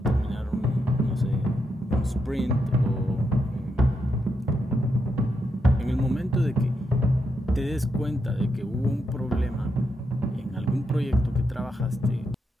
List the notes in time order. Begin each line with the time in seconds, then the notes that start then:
0.06 taiko, taiko low-mid, taiko mid, taiko high
0.30 taiko high
0.53 taiko high
0.64 taiko low-mid, taiko mid
0.77 taiko high
0.87 taiko low-mid, taiko mid, taiko high
0.99 taiko low-mid, taiko mid, taiko high
1.10 taiko low-mid, taiko mid
1.21 taiko low-mid, taiko mid, taiko high
1.33 taiko low-mid, taiko mid, taiko high
1.44 taiko low-mid, taiko mid, taiko high
1.70 taiko high
1.82 taiko high
1.91 taiko, taiko low-mid, taiko mid, taiko high
2.16 taiko, taiko high
2.39 taiko high
2.50 taiko low-mid, taiko mid
2.62 taiko high
2.73 taiko low-mid, taiko mid, taiko high
2.84 taiko low-mid, taiko mid, taiko high
2.96 taiko low-mid, taiko mid
3.08 taiko low-mid, taiko mid, taiko high
3.20 taiko low-mid, taiko mid, taiko high
3.32 taiko, taiko low-mid, taiko mid, taiko high
3.56 taiko high
3.68 taiko high
3.78 taiko, taiko low-mid, taiko mid, taiko high
4.03 taiko high
4.13 taiko low-mid, taiko mid
4.26 taiko high
4.48 taiko low-mid, taiko mid, taiko high
4.61 taiko high
4.71 taiko low-mid, taiko mid, taiko high
4.83 taiko low-mid, taiko mid
4.94 taiko low-mid, taiko mid, taiko high
5.06 taiko low-mid, taiko mid, taiko high
5.18 taiko low-mid, taiko mid, taiko high
5.42 taiko high
5.54 taiko high
5.64 taiko, taiko low-mid, taiko mid, taiko high
5.88 taiko high
5.99 taiko low-mid, taiko mid
6.11 taiko high
6.33 taiko low-mid, taiko mid, taiko high
6.46 taiko high
6.56 taiko low-mid, taiko mid, taiko high
6.81 taiko high
6.91 taiko low-mid, taiko mid, taiko high
7.02 taiko, taiko low-mid, taiko mid, taiko high
7.26 taiko high
7.38 taiko high
7.48 taiko, taiko low-mid, taiko high
7.60 taiko low-mid
7.71 taiko low-mid
7.83 taiko low-mid, taiko high
7.94 taiko low-mid, taiko high
8.17 taiko low-mid
8.28 taiko low-mid, taiko high
8.40 taiko low-mid, taiko high
8.63 taiko high
8.74 taiko low-mid, taiko high
8.84 taiko low-mid, taiko high
9.08 taiko low-mid
9.21 taiko high
9.31 taiko, taiko mid, taiko high
9.42 taiko mid
9.54 taiko mid
9.65 taiko mid, taiko high
9.77 taiko mid, taiko high
9.99 taiko mid
10.11 taiko mid, taiko high
10.22 taiko mid, taiko high
10.46 taiko high
10.57 taiko mid, taiko high
10.67 taiko mid, taiko high
10.90 taiko mid
11.02 taiko high
11.13 taiko, taiko low-mid, taiko high
11.35 taiko low-mid
11.59 taiko high
11.80 taiko low-mid
11.93 taiko high
12.03 taiko low-mid, taiko high
12.26 taiko low-mid, taiko high